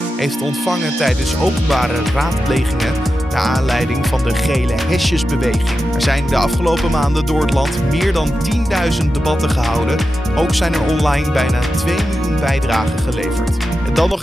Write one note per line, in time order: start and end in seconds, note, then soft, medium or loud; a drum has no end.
0.08 0.21 A#3 medium
0.08 reverse cymbal medium
0.22 0.32 D4 medium
0.33 0.46 A#3 medium
0.47 0.56 D4 medium
0.58 0.71 A#3 medium
0.72 0.81 D4 medium
0.83 0.96 A#3 medium
0.97 1.06 D4 medium
1.07 2.02 D#2 loud
1.07 1.43 F#3 medium
1.07 1.43 A#3 medium
1.07 1.43 C#4 medium
1.07 1.43 D#4 medium
1.07 1.21 D#4 medium
1.07 1.43 A#4 medium
1.07 5.01 C#5 medium
1.07 5.01 F#5 medium
1.07 3.04 D#6 loud
1.07 kick loud
1.07 closed hi-hat medium
1.07 downlifter medium
1.07 shaker soft
1.22 1.32 F#4 medium
1.22 closed hi-hat soft
1.33 1.46 A#4 medium
1.33 shaker medium
1.46 2.29 F#3 medium
1.46 2.29 A#3 medium
1.46 2.29 C#4 medium
1.46 2.29 D#4 medium
1.46 2.29 A#4 medium
1.46 closed hi-hat soft
1.46 high conga medium
1.46 shaker medium
1.57 1.71 D#4 medium
1.57 kick loud
1.57 closed hi-hat medium
1.57 shaker soft
1.71 clap loud
1.71 closed hi-hat soft
1.82 1.95 D#4 loud
1.82 high conga medium
1.82 low conga loud
1.82 shaker medium
1.96 2.06 G#4 medium
1.96 shaker medium
2.07 kick loud
2.07 clap medium
2.07 closed hi-hat medium
2.07 shaker soft
2.21 closed hi-hat soft
2.31 2.50 A#1 loud
2.31 3.03 F#3 medium
2.31 3.03 A#3 medium
2.31 3.03 C#4 medium
2.31 3.03 D#4 medium
2.31 3.03 A#4 medium
2.31 2.45 A#4 medium
2.31 mid tom medium
2.31 high conga loud
2.31 shaker loud
2.46 2.55 D#4 loud
2.46 shaker medium
2.56 2.75 D#2 medium
2.56 kick loud
2.56 closed hi-hat medium
2.56 shaker soft
2.70 2.80 C#4 medium
2.70 closed hi-hat soft
2.81 3.00 A#1 medium
2.81 2.94 D#4 loud
2.81 clap loud
2.81 mid tom medium
2.81 high conga medium
2.81 shaker loud
2.95 closed hi-hat soft
2.95 shaker soft
3.05 4.00 D#2 loud
3.05 3.19 F#3 medium
3.05 3.19 A#3 medium
3.05 3.19 C#4 medium
3.05 3.19 D#4 medium
3.05 3.19 A#4 loud
3.05 3.19 A#4 medium
3.05 5.02 C#6 loud
3.05 kick loud
3.05 closed hi-hat medium
3.05 shaker soft
3.20 closed hi-hat soft
3.31 3.44 A#4 medium
3.31 shaker medium
3.45 5.02 F#3 medium
3.45 5.02 A#3 medium
3.45 5.02 C#4 medium
3.45 5.02 D#4 medium
3.45 3.55 D#4 loud
3.45 5.02 C#5 medium
3.45 closed hi-hat soft
3.45 high conga loud
3.45 shaker medium
3.55 3.69 A#4 loud
3.55 kick loud
3.55 closed hi-hat medium
3.55 shaker soft
3.70 clap loud
3.70 closed hi-hat soft
3.80 mid tom medium
3.80 high conga medium
3.80 low conga loud
3.80 shaker loud
3.95 shaker medium
4.05 4.46 A#1 loud
4.05 kick loud
4.05 clap medium
4.05 closed hi-hat medium
4.05 shaker soft
4.19 4.25 D#4 medium
4.19 closed hi-hat soft
4.19 high conga medium
4.30 4.44 A#4 medium
4.30 high conga loud
4.30 shaker loud
4.44 4.52 D#2 medium
4.44 low conga medium
4.44 shaker medium
4.55 kick loud
4.55 closed hi-hat medium
4.55 shaker soft
4.69 4.75 A#3 loud
4.69 closed hi-hat soft
4.69 mid tom medium
4.79 4.98 D#2 medium
4.79 4.87 D#4 loud
4.79 clap loud
4.79 shaker loud
4.94 closed hi-hat soft
4.94 mid tom medium
4.94 low conga loud
4.94 shaker medium
5.04 5.99 A#1 loud
5.04 5.40 F3 medium
5.04 5.40 A#3 medium
5.04 5.17 A#3 medium
5.04 5.40 D4 medium
5.04 5.40 F4 medium
5.04 8.97 A#4 medium
5.04 5.40 A#4 medium
5.04 8.97 F5 medium
5.04 kick loud
5.04 closed hi-hat medium
5.04 shaker soft
5.18 5.29 D4 medium
5.18 closed hi-hat soft
5.29 5.43 F4 medium
5.29 shaker medium
5.43 6.26 F3 medium
5.43 6.26 A#3 medium
5.43 6.26 D4 medium
5.43 6.26 F4 medium
5.43 6.26 A#4 medium
5.43 closed hi-hat soft
5.43 high conga medium
5.43 shaker medium
5.54 5.67 A#3 medium
5.54 kick loud
5.54 closed hi-hat medium
5.54 shaker soft
5.68 clap loud
5.68 closed hi-hat soft
5.79 5.92 A#3 loud
5.79 high conga medium
5.79 low conga loud
5.79 shaker loud
5.93 6.03 D4 medium
5.93 shaker medium
6.03 6.16 A#3 medium
6.03 kick loud
6.03 clap medium
6.03 closed hi-hat medium
6.03 shaker soft
6.18 closed hi-hat soft
6.28 6.47 F1 loud
6.28 7.00 F3 medium
6.28 7.00 A#3 medium
6.28 7.00 D4 medium
6.28 7.00 F4 medium
6.28 6.42 F4 medium
6.28 7.00 A#4 medium
6.28 mid tom medium
6.28 high conga loud
6.28 shaker loud
6.42 6.52 A#3 loud
6.42 shaker medium
6.53 6.72 A#1 medium
6.53 6.67 A#3 medium
6.53 kick loud
6.53 closed hi-hat medium
6.53 shaker soft
6.67 6.77 G#3 medium
6.67 closed hi-hat soft
6.78 6.96 F1 loud
6.78 6.91 A#3 loud
6.78 clap loud
6.78 mid tom medium
6.78 high conga medium
6.78 shaker loud
6.92 closed hi-hat soft
6.92 shaker medium
7.02 7.97 A#1 loud
7.02 7.16 F3 medium
7.02 7.16 A#3 medium
7.02 7.16 D4 medium
7.02 7.16 F4 medium
7.02 7.15 F4 medium
7.02 7.16 A#4 loud
7.02 kick loud
7.02 closed hi-hat medium
7.02 shaker soft
7.17 closed hi-hat soft
7.27 7.41 F4 medium
7.27 shaker medium
7.41 8.63 F3 medium
7.41 8.63 A#3 medium
7.41 7.52 A#3 loud
7.41 8.63 D4 medium
7.41 8.63 F4 medium
7.41 8.63 C#5 medium
7.41 closed hi-hat soft
7.41 high conga loud
7.41 shaker medium
7.52 7.66 F4 loud
7.52 kick loud
7.52 closed hi-hat medium
7.52 shaker soft
7.66 clap medium
7.66 closed hi-hat soft
7.76 mid tom medium
7.76 high conga loud
7.76 low conga loud
7.76 shaker loud
7.91 shaker medium
8.02 8.43 F1 loud
8.02 kick loud
8.02 clap medium
8.02 closed hi-hat medium
8.02 shaker soft
8.15 8.22 A#3 medium
8.15 closed hi-hat soft
8.15 high conga medium
8.26 8.39 A#3 medium
8.26 high conga loud
8.26 shaker loud
8.41 8.48 A#1 medium
8.41 closed hi-hat soft
8.41 low conga loud
8.41 shaker medium
8.51 8.65 G#3 loud
8.51 kick loud
8.51 closed hi-hat medium
8.51 shaker soft
8.65 8.98 F3 loud
8.65 8.98 A#3 medium
8.65 8.75 A#3 loud
8.65 8.98 D4 medium
8.65 8.98 F4 medium
8.65 8.98 A#4 loud
8.65 closed hi-hat soft
8.65 mid tom medium
8.76 8.95 A#1 medium
8.76 8.90 A#3 medium
8.76 clap medium
8.76 shaker loud
8.90 closed hi-hat soft
8.90 mid tom medium
8.90 low conga loud
8.90 shaker medium
9.01 9.95 D#2 loud
9.01 9.36 F#3 medium
9.01 9.36 A#3 medium
9.01 9.36 C#4 medium
9.01 9.36 D#4 medium
9.01 9.14 D#4 medium
9.01 9.36 A#4 medium
9.01 12.94 C#5 medium
9.01 12.94 F#5 medium
9.01 12.94 D#6 loud
9.01 kick loud
9.01 closed hi-hat medium
9.01 shaker soft
9.15 9.25 F#4 medium
9.15 closed hi-hat soft
9.26 9.39 A#4 medium
9.26 shaker medium
9.39 10.22 F#3 medium
9.39 10.22 A#3 medium
9.39 10.22 C#4 medium
9.39 10.22 D#4 medium
9.39 10.22 A#4 medium
9.39 closed hi-hat soft
9.39 high conga medium
9.39 shaker medium
9.50 9.64 D#4 medium
9.50 kick loud
9.50 closed hi-hat medium
9.50 shaker soft
9.64 clap medium
9.64 closed hi-hat soft
9.75 9.88 D#4 loud
9.75 high conga medium
9.75 low conga loud
9.75 shaker loud
9.89 9.99 G#4 medium
9.89 shaker medium
10.00 kick loud
10.00 clap medium
10.00 closed hi-hat medium
10.00 shaker soft
10.14 closed hi-hat soft
10.25 10.44 A#1 loud
10.25 10.97 F#3 medium
10.25 10.97 A#3 medium
10.25 10.97 C#4 medium
10.25 10.97 D#4 medium
10.25 10.97 A#4 medium
10.25 10.38 A#4 medium
10.25 mid tom loud
10.25 high conga loud
10.25 shaker medium
10.39 10.49 D#4 loud
10.39 shaker medium
10.50 10.68 D#2 medium
10.50 10.63 D#4 medium
10.50 kick loud
10.50 closed hi-hat medium
10.50 shaker soft
10.64 10.74 C#4 medium
10.64 closed hi-hat soft
10.74 10.93 A#1 medium
10.74 10.87 D#4 loud
10.74 clap medium
10.74 mid tom medium
10.74 high conga medium
10.74 shaker loud
10.89 closed hi-hat soft
10.89 shaker medium
10.99 11.94 D#2 loud
10.99 11.13 F#3 medium
10.99 11.13 A#3 medium
10.99 11.13 C#4 medium
10.99 11.13 D#4 medium
10.99 11.13 A#4 loud
10.99 11.12 A#4 medium
10.99 kick loud
10.99 closed hi-hat medium
10.99 shaker soft
11.14 closed hi-hat soft
11.24 11.38 A#4 medium
11.24 shaker medium
11.38 12.95 F#3 medium
11.38 12.95 A#3 medium
11.38 12.95 C#4 medium
11.38 12.95 D#4 medium
11.38 11.49 D#4 loud
11.38 12.95 C#5 medium
11.38 closed hi-hat soft
11.38 high conga medium
11.38 shaker soft
11.49 11.63 A#4 loud
11.49 kick loud
11.49 closed hi-hat medium
11.49 shaker soft
11.63 clap medium
11.63 closed hi-hat soft
11.74 mid tom loud
11.74 high conga medium
11.74 low conga loud
11.74 shaker medium
11.88 shaker medium
11.99 12.39 A#1 loud
11.99 kick loud
11.99 clap medium
11.99 closed hi-hat medium
11.99 shaker soft
12.12 12.19 D#4 medium
12.12 closed hi-hat soft
12.12 high conga medium
12.24 12.37 A#4 medium
12.24 high conga loud
12.24 shaker medium
12.37 12.45 D#2 medium
12.37 low conga medium
12.37 shaker medium
12.48 kick loud
12.48 closed hi-hat medium
12.48 shaker soft
12.63 12.68 A#3 loud
12.63 closed hi-hat soft
12.63 mid tom medium
12.73 12.92 D#2 medium
12.73 12.81 D#4 loud
12.73 clap medium
12.73 shaker loud
12.87 closed hi-hat soft
12.87 mid tom loud
12.87 low conga loud
12.87 shaker medium
12.98 13.92 A#1 loud
12.98 13.34 F3 medium
12.98 13.33 A#3 medium
12.98 13.11 A#3 medium
12.98 13.33 D4 medium
12.98 13.34 F4 medium
12.98 13.33 A#4 medium
12.98 14.12 A#4 medium
12.98 14.12 F5 medium
12.98 kick loud
12.98 closed hi-hat medium
12.98 shaker soft
13.12 13.22 D4 medium
13.12 closed hi-hat soft
13.23 13.36 F4 medium
13.23 shaker medium
13.37 14.12 F3 medium
13.37 14.12 A#3 medium
13.37 14.12 D4 medium
13.37 14.12 F4 medium
13.37 14.12 A#4 medium
13.37 closed hi-hat soft
13.37 high conga medium
13.37 shaker soft
13.47 13.61 A#3 medium
13.47 kick loud
13.47 closed hi-hat medium
13.47 shaker soft
13.61 clap medium
13.61 closed hi-hat soft
13.72 13.85 A#3 loud
13.72 high conga medium
13.72 low conga loud
13.72 shaker medium
13.86 13.96 D4 medium
13.86 shaker soft
13.97 kick loud
13.97 clap medium
13.97 closed hi-hat medium
13.97 shaker soft